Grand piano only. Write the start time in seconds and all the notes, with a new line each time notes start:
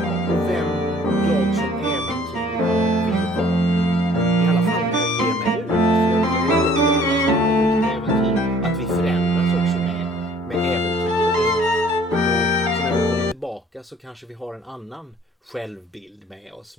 Already playing: F2 A#3 D4 G4
0.27 F2 A#3 D4 G4
1.04 E2 A#3 C4 G4
2.59 F2 A3 C4 C5
3.36 F2 A3 C4 C5
4.14 A#2 A#3 D4 A#4
5.69 F2 C4 F4 A4
6.48 E2 C#4 G4 A4
7.26 D2 A3 F4 A4
8.07 C2 C4 E4 A#4
8.89 F2 C4 F4 A4
10.53 F2 C4 F4 A4
12.11 F2 A#3 G4 A#4
12.90 F2 A#3 G4 A#4